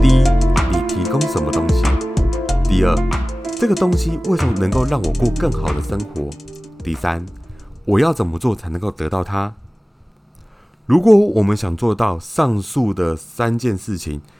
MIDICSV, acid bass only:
0, 0, Header, 1, 2, 480
1, 0, Start_track
1, 0, Tempo, 638298
1, 1631, Time_signature, 4, 2, 24, 8
1, 8745, End_track
2, 0, Start_track
2, 0, Title_t, "Acid bass"
2, 0, Program_c, 0, 38
2, 0, Note_on_c, 0, 29, 94
2, 432, Note_on_c, 0, 36, 89
2, 443, Note_off_c, 0, 29, 0
2, 511, Note_off_c, 0, 36, 0
2, 1391, Note_on_c, 0, 36, 100
2, 1470, Note_off_c, 0, 36, 0
2, 1632, Note_on_c, 0, 29, 97
2, 1711, Note_off_c, 0, 29, 0
2, 1872, Note_on_c, 0, 29, 94
2, 2351, Note_on_c, 0, 36, 85
2, 2363, Note_off_c, 0, 29, 0
2, 2430, Note_off_c, 0, 36, 0
2, 3311, Note_on_c, 0, 41, 82
2, 3390, Note_off_c, 0, 41, 0
2, 3551, Note_on_c, 0, 27, 99
2, 3630, Note_off_c, 0, 27, 0
2, 3792, Note_on_c, 0, 27, 95
2, 4272, Note_on_c, 0, 34, 84
2, 4283, Note_off_c, 0, 27, 0
2, 4351, Note_off_c, 0, 34, 0
2, 5232, Note_on_c, 0, 34, 101
2, 5310, Note_off_c, 0, 34, 0
2, 5472, Note_on_c, 0, 27, 95
2, 5551, Note_off_c, 0, 27, 0
2, 5712, Note_on_c, 0, 27, 94
2, 6192, Note_on_c, 0, 34, 84
2, 6203, Note_off_c, 0, 27, 0
2, 6271, Note_off_c, 0, 34, 0
2, 6551, Note_on_c, 0, 39, 91
2, 7086, Note_off_c, 0, 39, 0
2, 8745, End_track
0, 0, End_of_file